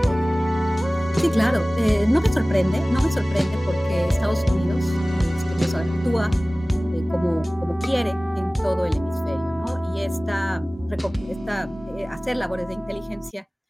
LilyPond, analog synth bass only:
\new Staff \with { instrumentName = "Analog synth bass" } { \clef bass \time 6/8 \key e \dorian \tempo 4. = 54 e,2~ e,8 dis,8 | e,2~ e,8 dis,8 | e,2~ e,8 dis,8 | e,2~ e,8 dis,8 |
e,4 e,4. dis,8 | e,,2. | }